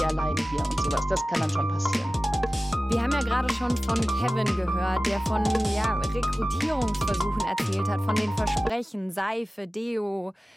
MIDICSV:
0, 0, Header, 1, 4, 480
1, 0, Start_track
1, 0, Tempo, 389610
1, 1437, Time_signature, 4, 2, 24, 8
1, 10715, End_track
2, 0, Start_track
2, 0, Title_t, "Grand piano"
2, 0, Program_c, 0, 0
2, 0, Note_on_c, 0, 87, 91
2, 204, Note_off_c, 0, 87, 0
2, 230, Note_on_c, 0, 86, 80
2, 440, Note_off_c, 0, 86, 0
2, 478, Note_on_c, 0, 83, 86
2, 929, Note_off_c, 0, 83, 0
2, 959, Note_on_c, 0, 86, 83
2, 1165, Note_off_c, 0, 86, 0
2, 1195, Note_on_c, 0, 84, 86
2, 1403, Note_off_c, 0, 84, 0
2, 1434, Note_on_c, 0, 82, 86
2, 1643, Note_off_c, 0, 82, 0
2, 1673, Note_on_c, 0, 87, 80
2, 1882, Note_off_c, 0, 87, 0
2, 1913, Note_on_c, 0, 86, 79
2, 2253, Note_off_c, 0, 86, 0
2, 2284, Note_on_c, 0, 84, 85
2, 2488, Note_off_c, 0, 84, 0
2, 2514, Note_on_c, 0, 82, 74
2, 2722, Note_off_c, 0, 82, 0
2, 2757, Note_on_c, 0, 80, 91
2, 2861, Note_off_c, 0, 80, 0
2, 2866, Note_on_c, 0, 79, 84
2, 3322, Note_off_c, 0, 79, 0
2, 3358, Note_on_c, 0, 87, 110
2, 3809, Note_off_c, 0, 87, 0
2, 3833, Note_on_c, 0, 89, 91
2, 4042, Note_off_c, 0, 89, 0
2, 4075, Note_on_c, 0, 87, 79
2, 4283, Note_off_c, 0, 87, 0
2, 4308, Note_on_c, 0, 84, 93
2, 4763, Note_off_c, 0, 84, 0
2, 4786, Note_on_c, 0, 87, 80
2, 4998, Note_off_c, 0, 87, 0
2, 5029, Note_on_c, 0, 86, 81
2, 5239, Note_off_c, 0, 86, 0
2, 5273, Note_on_c, 0, 84, 83
2, 5482, Note_off_c, 0, 84, 0
2, 5518, Note_on_c, 0, 87, 82
2, 5725, Note_off_c, 0, 87, 0
2, 5761, Note_on_c, 0, 86, 81
2, 6098, Note_off_c, 0, 86, 0
2, 6116, Note_on_c, 0, 84, 76
2, 6324, Note_off_c, 0, 84, 0
2, 6353, Note_on_c, 0, 82, 74
2, 6562, Note_off_c, 0, 82, 0
2, 6599, Note_on_c, 0, 80, 87
2, 6702, Note_off_c, 0, 80, 0
2, 6722, Note_on_c, 0, 79, 89
2, 7171, Note_off_c, 0, 79, 0
2, 7198, Note_on_c, 0, 86, 112
2, 7649, Note_off_c, 0, 86, 0
2, 7674, Note_on_c, 0, 87, 96
2, 7882, Note_off_c, 0, 87, 0
2, 7909, Note_on_c, 0, 86, 81
2, 8120, Note_off_c, 0, 86, 0
2, 8158, Note_on_c, 0, 83, 84
2, 8608, Note_off_c, 0, 83, 0
2, 8638, Note_on_c, 0, 86, 82
2, 8845, Note_off_c, 0, 86, 0
2, 8875, Note_on_c, 0, 84, 93
2, 9083, Note_off_c, 0, 84, 0
2, 9116, Note_on_c, 0, 82, 90
2, 9323, Note_off_c, 0, 82, 0
2, 9355, Note_on_c, 0, 87, 81
2, 9563, Note_off_c, 0, 87, 0
2, 9595, Note_on_c, 0, 86, 75
2, 9934, Note_off_c, 0, 86, 0
2, 9967, Note_on_c, 0, 84, 85
2, 10170, Note_off_c, 0, 84, 0
2, 10194, Note_on_c, 0, 82, 75
2, 10403, Note_off_c, 0, 82, 0
2, 10438, Note_on_c, 0, 80, 95
2, 10541, Note_off_c, 0, 80, 0
2, 10548, Note_on_c, 0, 79, 87
2, 10715, Note_off_c, 0, 79, 0
2, 10715, End_track
3, 0, Start_track
3, 0, Title_t, "808-style bass"
3, 0, Program_c, 1, 38
3, 0, Note_on_c, 1, 31, 108
3, 356, Note_on_c, 1, 43, 105
3, 375, Note_off_c, 1, 31, 0
3, 537, Note_on_c, 1, 31, 97
3, 556, Note_off_c, 1, 43, 0
3, 708, Note_off_c, 1, 31, 0
3, 718, Note_on_c, 1, 31, 105
3, 948, Note_off_c, 1, 31, 0
3, 958, Note_on_c, 1, 31, 108
3, 1073, Note_off_c, 1, 31, 0
3, 1078, Note_on_c, 1, 31, 102
3, 1423, Note_off_c, 1, 31, 0
3, 1678, Note_on_c, 1, 43, 108
3, 2599, Note_off_c, 1, 43, 0
3, 2637, Note_on_c, 1, 31, 104
3, 2867, Note_off_c, 1, 31, 0
3, 2876, Note_on_c, 1, 31, 105
3, 3107, Note_off_c, 1, 31, 0
3, 3116, Note_on_c, 1, 31, 106
3, 3347, Note_off_c, 1, 31, 0
3, 3355, Note_on_c, 1, 36, 115
3, 3586, Note_off_c, 1, 36, 0
3, 3596, Note_on_c, 1, 36, 102
3, 4518, Note_off_c, 1, 36, 0
3, 4556, Note_on_c, 1, 36, 105
3, 4787, Note_off_c, 1, 36, 0
3, 4796, Note_on_c, 1, 36, 109
3, 4911, Note_off_c, 1, 36, 0
3, 4917, Note_on_c, 1, 36, 111
3, 5157, Note_on_c, 1, 48, 104
3, 5176, Note_off_c, 1, 36, 0
3, 5499, Note_off_c, 1, 48, 0
3, 5517, Note_on_c, 1, 36, 105
3, 6439, Note_off_c, 1, 36, 0
3, 6478, Note_on_c, 1, 36, 101
3, 6708, Note_off_c, 1, 36, 0
3, 6717, Note_on_c, 1, 36, 106
3, 6947, Note_off_c, 1, 36, 0
3, 6956, Note_on_c, 1, 36, 109
3, 7187, Note_off_c, 1, 36, 0
3, 7196, Note_on_c, 1, 31, 115
3, 7427, Note_off_c, 1, 31, 0
3, 7435, Note_on_c, 1, 31, 106
3, 8035, Note_on_c, 1, 43, 105
3, 8054, Note_off_c, 1, 31, 0
3, 8216, Note_on_c, 1, 31, 102
3, 8235, Note_off_c, 1, 43, 0
3, 8387, Note_off_c, 1, 31, 0
3, 8396, Note_on_c, 1, 31, 107
3, 8627, Note_off_c, 1, 31, 0
3, 8637, Note_on_c, 1, 31, 106
3, 8749, Note_off_c, 1, 31, 0
3, 8757, Note_on_c, 1, 31, 102
3, 9102, Note_off_c, 1, 31, 0
3, 9357, Note_on_c, 1, 43, 108
3, 10279, Note_off_c, 1, 43, 0
3, 10318, Note_on_c, 1, 31, 104
3, 10548, Note_off_c, 1, 31, 0
3, 10557, Note_on_c, 1, 31, 106
3, 10715, Note_off_c, 1, 31, 0
3, 10715, End_track
4, 0, Start_track
4, 0, Title_t, "Drums"
4, 117, Note_on_c, 9, 42, 58
4, 240, Note_off_c, 9, 42, 0
4, 470, Note_on_c, 9, 39, 105
4, 476, Note_on_c, 9, 38, 126
4, 476, Note_on_c, 9, 42, 86
4, 593, Note_off_c, 9, 39, 0
4, 599, Note_off_c, 9, 38, 0
4, 599, Note_off_c, 9, 42, 0
4, 717, Note_on_c, 9, 42, 49
4, 797, Note_off_c, 9, 42, 0
4, 797, Note_on_c, 9, 42, 58
4, 877, Note_off_c, 9, 42, 0
4, 877, Note_on_c, 9, 42, 64
4, 958, Note_off_c, 9, 42, 0
4, 958, Note_on_c, 9, 42, 68
4, 1038, Note_off_c, 9, 42, 0
4, 1038, Note_on_c, 9, 42, 75
4, 1118, Note_off_c, 9, 42, 0
4, 1118, Note_on_c, 9, 42, 78
4, 1198, Note_off_c, 9, 42, 0
4, 1198, Note_on_c, 9, 42, 75
4, 1321, Note_off_c, 9, 42, 0
4, 1438, Note_on_c, 9, 42, 82
4, 1561, Note_off_c, 9, 42, 0
4, 1672, Note_on_c, 9, 39, 70
4, 1677, Note_on_c, 9, 38, 87
4, 1677, Note_on_c, 9, 42, 47
4, 1759, Note_off_c, 9, 42, 0
4, 1759, Note_on_c, 9, 42, 63
4, 1795, Note_off_c, 9, 39, 0
4, 1801, Note_off_c, 9, 38, 0
4, 1838, Note_off_c, 9, 42, 0
4, 1838, Note_on_c, 9, 42, 81
4, 1961, Note_off_c, 9, 42, 0
4, 2392, Note_on_c, 9, 39, 107
4, 2398, Note_on_c, 9, 38, 127
4, 2398, Note_on_c, 9, 42, 83
4, 2515, Note_off_c, 9, 39, 0
4, 2521, Note_off_c, 9, 38, 0
4, 2521, Note_off_c, 9, 42, 0
4, 2638, Note_on_c, 9, 42, 68
4, 2758, Note_off_c, 9, 42, 0
4, 2758, Note_on_c, 9, 42, 71
4, 2878, Note_off_c, 9, 42, 0
4, 2878, Note_on_c, 9, 42, 80
4, 2997, Note_on_c, 9, 37, 96
4, 3001, Note_off_c, 9, 42, 0
4, 3118, Note_on_c, 9, 46, 75
4, 3120, Note_off_c, 9, 37, 0
4, 3241, Note_off_c, 9, 46, 0
4, 3357, Note_on_c, 9, 42, 80
4, 3481, Note_off_c, 9, 42, 0
4, 3597, Note_on_c, 9, 42, 75
4, 3721, Note_off_c, 9, 42, 0
4, 3837, Note_on_c, 9, 42, 61
4, 3956, Note_off_c, 9, 42, 0
4, 3956, Note_on_c, 9, 42, 59
4, 4080, Note_off_c, 9, 42, 0
4, 4310, Note_on_c, 9, 39, 108
4, 4315, Note_on_c, 9, 38, 127
4, 4316, Note_on_c, 9, 42, 83
4, 4433, Note_off_c, 9, 39, 0
4, 4439, Note_off_c, 9, 38, 0
4, 4439, Note_off_c, 9, 42, 0
4, 4557, Note_on_c, 9, 42, 50
4, 4637, Note_off_c, 9, 42, 0
4, 4637, Note_on_c, 9, 42, 58
4, 4717, Note_off_c, 9, 42, 0
4, 4717, Note_on_c, 9, 42, 62
4, 4797, Note_off_c, 9, 42, 0
4, 4797, Note_on_c, 9, 42, 67
4, 4877, Note_off_c, 9, 42, 0
4, 4877, Note_on_c, 9, 42, 73
4, 4957, Note_off_c, 9, 42, 0
4, 4957, Note_on_c, 9, 42, 79
4, 5037, Note_off_c, 9, 42, 0
4, 5037, Note_on_c, 9, 42, 76
4, 5160, Note_off_c, 9, 42, 0
4, 5278, Note_on_c, 9, 42, 80
4, 5401, Note_off_c, 9, 42, 0
4, 5511, Note_on_c, 9, 39, 68
4, 5517, Note_on_c, 9, 38, 85
4, 5517, Note_on_c, 9, 42, 76
4, 5634, Note_off_c, 9, 39, 0
4, 5640, Note_off_c, 9, 38, 0
4, 5640, Note_off_c, 9, 42, 0
4, 6230, Note_on_c, 9, 39, 106
4, 6236, Note_on_c, 9, 38, 124
4, 6237, Note_on_c, 9, 42, 84
4, 6354, Note_off_c, 9, 39, 0
4, 6359, Note_off_c, 9, 38, 0
4, 6360, Note_off_c, 9, 42, 0
4, 6477, Note_on_c, 9, 42, 77
4, 6600, Note_off_c, 9, 42, 0
4, 6717, Note_on_c, 9, 42, 69
4, 6777, Note_off_c, 9, 42, 0
4, 6777, Note_on_c, 9, 42, 71
4, 6836, Note_off_c, 9, 42, 0
4, 6836, Note_on_c, 9, 37, 96
4, 6836, Note_on_c, 9, 42, 68
4, 6896, Note_off_c, 9, 42, 0
4, 6896, Note_on_c, 9, 42, 68
4, 6956, Note_on_c, 9, 46, 76
4, 6959, Note_off_c, 9, 37, 0
4, 7019, Note_off_c, 9, 42, 0
4, 7079, Note_off_c, 9, 46, 0
4, 7196, Note_on_c, 9, 42, 82
4, 7319, Note_off_c, 9, 42, 0
4, 7437, Note_on_c, 9, 42, 75
4, 7560, Note_off_c, 9, 42, 0
4, 7677, Note_on_c, 9, 42, 57
4, 7797, Note_off_c, 9, 42, 0
4, 7797, Note_on_c, 9, 42, 61
4, 7920, Note_off_c, 9, 42, 0
4, 8150, Note_on_c, 9, 39, 104
4, 8156, Note_on_c, 9, 38, 126
4, 8157, Note_on_c, 9, 42, 85
4, 8274, Note_off_c, 9, 39, 0
4, 8279, Note_off_c, 9, 38, 0
4, 8280, Note_off_c, 9, 42, 0
4, 8397, Note_on_c, 9, 42, 52
4, 8477, Note_off_c, 9, 42, 0
4, 8477, Note_on_c, 9, 42, 55
4, 8557, Note_off_c, 9, 42, 0
4, 8557, Note_on_c, 9, 42, 63
4, 8637, Note_off_c, 9, 42, 0
4, 8637, Note_on_c, 9, 42, 67
4, 8717, Note_off_c, 9, 42, 0
4, 8717, Note_on_c, 9, 42, 75
4, 8798, Note_off_c, 9, 42, 0
4, 8798, Note_on_c, 9, 42, 79
4, 8877, Note_off_c, 9, 42, 0
4, 8877, Note_on_c, 9, 42, 77
4, 9001, Note_off_c, 9, 42, 0
4, 9118, Note_on_c, 9, 42, 80
4, 9241, Note_off_c, 9, 42, 0
4, 9352, Note_on_c, 9, 39, 71
4, 9358, Note_on_c, 9, 38, 86
4, 9358, Note_on_c, 9, 42, 46
4, 9437, Note_off_c, 9, 42, 0
4, 9437, Note_on_c, 9, 42, 61
4, 9475, Note_off_c, 9, 39, 0
4, 9481, Note_off_c, 9, 38, 0
4, 9517, Note_off_c, 9, 42, 0
4, 9517, Note_on_c, 9, 42, 80
4, 9640, Note_off_c, 9, 42, 0
4, 10070, Note_on_c, 9, 39, 105
4, 10076, Note_on_c, 9, 38, 125
4, 10077, Note_on_c, 9, 42, 88
4, 10194, Note_off_c, 9, 39, 0
4, 10199, Note_off_c, 9, 38, 0
4, 10200, Note_off_c, 9, 42, 0
4, 10318, Note_on_c, 9, 42, 68
4, 10437, Note_off_c, 9, 42, 0
4, 10437, Note_on_c, 9, 42, 68
4, 10558, Note_off_c, 9, 42, 0
4, 10558, Note_on_c, 9, 42, 80
4, 10677, Note_on_c, 9, 37, 95
4, 10681, Note_off_c, 9, 42, 0
4, 10715, Note_off_c, 9, 37, 0
4, 10715, End_track
0, 0, End_of_file